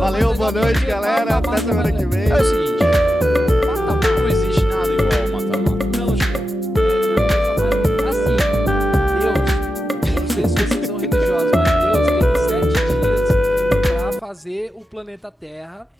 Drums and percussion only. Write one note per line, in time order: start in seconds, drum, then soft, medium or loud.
0.08 shaker medium
0.21 kick loud
0.21 shaker medium
0.35 shaker medium
0.48 shaker medium
0.62 cross-stick loud
0.62 shaker medium
0.75 kick loud
0.75 clap medium
0.75 shaker medium
0.90 shaker soft
1.03 shaker medium
1.17 cross-stick loud
1.17 shaker medium
1.30 kick loud
1.30 shaker medium
1.44 cross-stick medium
1.44 shaker medium
1.57 snare medium
1.57 shaker loud
1.72 shaker medium
1.84 kick medium
1.84 high tom medium
1.84 shaker medium
1.99 shaker medium
2.12 mid tom loud
2.12 shaker medium
2.26 floor tom medium
2.26 shaker medium
2.39 kick loud
2.39 shaker medium
2.53 shaker medium
2.66 shaker medium
2.80 cross-stick medium
2.80 shaker medium
2.94 kick loud
2.94 clap medium
2.94 shaker medium
3.08 shaker soft
3.21 shaker medium
3.35 cross-stick loud
3.35 shaker medium
3.48 kick loud
3.48 shaker medium
3.62 cross-stick medium
3.62 shaker medium
3.75 shaker loud
3.90 shaker soft
4.03 kick medium
4.03 clap loud
4.03 shaker medium
4.17 shaker medium
4.30 shaker medium
4.44 shaker medium
4.57 kick loud
4.57 shaker medium
4.71 shaker medium
4.84 shaker medium
4.99 cross-stick loud
4.99 shaker medium
5.12 kick medium
5.12 clap loud
5.12 shaker medium
5.26 shaker soft
5.39 shaker medium
5.53 cross-stick loud
5.53 shaker medium
5.66 kick loud
5.66 shaker medium
5.80 cross-stick medium
5.80 shaker medium
5.93 snare medium
5.93 shaker medium
6.08 shaker medium
6.21 kick medium
6.21 clap loud
6.21 shaker medium
6.35 cross-stick medium
6.35 shaker medium
6.48 shaker medium
6.62 shaker medium
6.75 kick loud
6.75 shaker medium
6.90 shaker medium
7.03 shaker medium
7.17 cross-stick medium
7.17 shaker medium
7.30 kick loud
7.30 clap medium
7.30 shaker medium
7.44 shaker soft
7.57 shaker medium
7.71 cross-stick loud
7.71 shaker medium
7.85 kick loud
7.85 shaker medium
7.99 cross-stick medium
7.99 shaker medium
8.12 shaker loud
8.26 shaker medium
8.39 kick medium
8.39 clap loud
8.39 shaker medium
8.53 shaker medium
8.66 shaker medium
8.81 shaker medium
8.94 kick loud
8.94 shaker medium
9.08 shaker medium
9.21 shaker medium
9.35 cross-stick loud
9.35 shaker medium
9.48 kick loud
9.48 clap medium
9.48 shaker medium
9.63 shaker soft
9.76 shaker medium
9.90 cross-stick loud
9.90 shaker medium
10.03 kick loud
10.03 shaker medium
10.17 cross-stick medium
10.17 shaker medium
10.30 snare medium
10.30 shaker loud
10.44 shaker medium
10.57 kick medium
10.57 clap medium
10.57 shaker medium
10.71 cross-stick medium
10.71 snare medium
10.71 shaker medium
10.84 shaker medium
10.99 shaker medium
11.12 kick loud
11.12 shaker medium
11.26 shaker medium
11.39 shaker medium
11.53 cross-stick loud
11.53 shaker medium
11.66 kick loud
11.66 clap medium
11.66 shaker medium
11.81 shaker soft
11.94 shaker medium
12.08 cross-stick loud
12.08 shaker medium
12.21 kick loud
12.21 shaker medium
12.35 cross-stick medium
12.35 shaker medium
12.48 shaker loud
12.62 shaker medium
12.75 kick medium
12.75 clap loud
12.75 shaker medium
12.90 shaker medium
13.03 shaker medium
13.17 shaker medium
13.30 kick loud
13.30 shaker medium
13.44 shaker medium
13.57 shaker medium
13.71 cross-stick loud
13.71 shaker medium
13.84 kick loud
13.84 clap medium
13.84 shaker medium
13.99 shaker soft
14.12 shaker medium